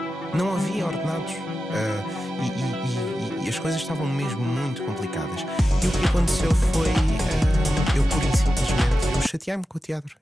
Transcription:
Already playing: F#3 C#4 E4 B4 G5
0.21 E3
0.32 F#3
0.55 G3
0.78 E3
0.90 E4
1.13 F#3
1.24 G3
1.47 E3
1.70 E3
1.81 E4
2.04 E3
2.15 F#3
2.38 G3
2.61 E3
2.73 E4
2.96 F#3
3.07 G3
3.30 E3
3.53 E3
3.65 E4
3.88 E3
3.99 F#3
4.22 G3
4.45 E3
4.56 E4
4.67 swell
4.79 F#3
4.90 G3
5.13 E3
5.36 E3
5.48 E4
5.59 F#3 C#4 F#4, kick, closed hi-hat, crash
5.66 C#5
5.71 F#1 F#3, closed hi-hat
5.82 F#1, open hi-hat, ride
5.94 F#1 F#3, closed hi-hat
6.05 kick, cross-stick, clap, closed hi-hat
6.16 F#1 C#4, closed hi-hat
6.28 F#1 F#3, open hi-hat, ride
6.39 F#1, closed hi-hat
6.44 F#5
6.50 F#3, kick, closed hi-hat
6.62 A1 F#3, cross-stick, closed hi-hat
6.73 A1, open hi-hat, ride
6.85 A1 F#3 A5, closed hi-hat
6.96 kick, clap, closed hi-hat
7.08 E1 A3, closed hi-hat
7.19 E1 F#3, cross-stick, open hi-hat, ride
7.31 E1, closed hi-hat
7.42 F#3, kick, closed hi-hat
7.54 F#1 F#3, closed hi-hat
7.65 F#1, open hi-hat, ride
7.77 F#1 F#3, cross-stick, closed hi-hat
7.88 kick, clap, closed hi-hat
8.00 G1 C#4, open hi-hat
8.11 G1 F#3, clap, open hi-hat, ride
8.23 G1, closed hi-hat
8.34 F#3, kick, cross-stick, closed hi-hat
8.45 F#1 F#3, closed hi-hat
8.57 F#1, open hi-hat, ride
8.68 F#1 F#3, closed hi-hat
8.79 kick, clap, closed hi-hat
8.91 F#1 A3, cross-stick, closed hi-hat
9.02 F#1 F#3, open hi-hat, ride
9.14 F#1, closed hi-hat

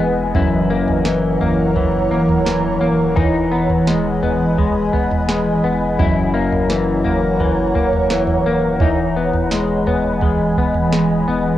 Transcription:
Already playing: E3 G#3 D#4 B4 D#5 G#5
0.00 E1 B3
0.35 F#1 F#2 E4 C#5 F#5 A#5, kick, floor tom
0.70 A#3
0.88 F#1, floor tom
1.05 E3, snare
1.41 F#1 A#3, floor tom
1.76 E3, kick, floor tom
2.11 E1 A#3
2.29 floor tom
2.45 E3, snare
2.81 D#1 A#3
3.16 E1 E3 D#4 D#5 G#5 B5, kick, floor tom
3.52 B3
3.69 E1, floor tom
3.87 G#3, snare
4.22 E1 B3, floor tom
4.58 G#3, kick, floor tom
4.93 D#1 B3, kick
5.11 floor tom
5.29 G#3, snare
5.63 E1 B3
5.98 F#1 F#2 E4 C#5 F#5 A#5, kick, floor tom
6.34 A#3
6.52 F#1, floor tom
6.70 E3, snare
7.04 F#1 A#3, floor tom
7.40 E3, kick, floor tom
7.75 E1 A#3, kick
7.93 floor tom
8.10 E3, snare
8.27 floor tom
8.46 D#1 A#3
8.80 E1 E3 D#4 D#5 G#5 B5, kick, floor tom
9.17 B3
9.34 E1, floor tom
9.51 G#3, snare
9.87 E1 B3, floor tom
10.21 G#3, kick, floor tom
10.57 D#1 B3, kick
10.74 floor tom
10.93 G#3, snare
11.28 E1 B3

